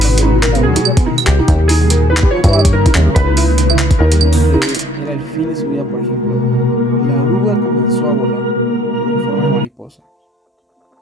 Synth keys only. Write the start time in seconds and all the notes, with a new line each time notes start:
Already playing: B4
0.42 A#4
0.63 G#4
1.26 G4
1.68 G#4
2.10 B4
2.31 C#5
2.73 A#4
3.15 B4
3.99 A#4